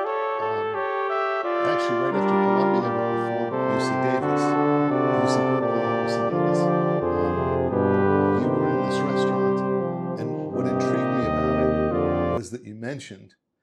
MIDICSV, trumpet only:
0, 0, Header, 1, 2, 480
1, 0, Start_track
1, 0, Key_signature, -2, "minor"
1, 0, Tempo, 692042
1, 41, Time_signature, 3, 2, 24, 8
1, 2921, Tempo, 700117
1, 4362, Key_signature, -3, "minor"
1, 8518, End_track
2, 0, Start_track
2, 0, Title_t, "Trumpet"
2, 0, Program_c, 0, 56
2, 46, Note_on_c, 0, 73, 73
2, 349, Note_off_c, 0, 73, 0
2, 524, Note_on_c, 0, 73, 71
2, 745, Note_off_c, 0, 73, 0
2, 762, Note_on_c, 0, 76, 83
2, 995, Note_off_c, 0, 76, 0
2, 1003, Note_on_c, 0, 74, 75
2, 1471, Note_off_c, 0, 74, 0
2, 1474, Note_on_c, 0, 70, 74
2, 1948, Note_off_c, 0, 70, 0
2, 1953, Note_on_c, 0, 74, 69
2, 2427, Note_off_c, 0, 74, 0
2, 2440, Note_on_c, 0, 72, 77
2, 2912, Note_off_c, 0, 72, 0
2, 2925, Note_on_c, 0, 69, 74
2, 3394, Note_off_c, 0, 69, 0
2, 3405, Note_on_c, 0, 74, 73
2, 3873, Note_off_c, 0, 74, 0
2, 3880, Note_on_c, 0, 74, 73
2, 4352, Note_off_c, 0, 74, 0
2, 4364, Note_on_c, 0, 74, 63
2, 4815, Note_off_c, 0, 74, 0
2, 4849, Note_on_c, 0, 72, 63
2, 5211, Note_off_c, 0, 72, 0
2, 5328, Note_on_c, 0, 71, 71
2, 5792, Note_off_c, 0, 71, 0
2, 5800, Note_on_c, 0, 72, 69
2, 6982, Note_off_c, 0, 72, 0
2, 7257, Note_on_c, 0, 75, 72
2, 8183, Note_off_c, 0, 75, 0
2, 8211, Note_on_c, 0, 74, 71
2, 8518, Note_off_c, 0, 74, 0
2, 8518, End_track
0, 0, End_of_file